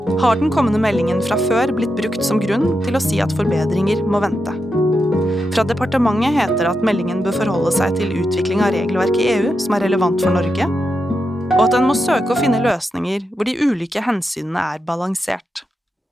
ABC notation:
X:1
M:6/8
L:1/16
Q:3/8=47
K:F#
V:1 name="Felt piano"
A4 B c d4 c2 | A4 G2 A4 F G | A6 d4 c B | A4 G2 A6 |
c6 f4 e2 |]
V:2 name="Felt piano" clef=bass
F,,2 C,2 A,2 F2 A,2 C,2 | F,,2 D,2 A,2 G2 A,2 D,2 | F,,2 C,2 A,2 E2 A,2 C,2 | F,,2 F,2 A,2 F2 A,2 F,2 |
F,,2 C,2 A,2 F2 A,2 C,2 |]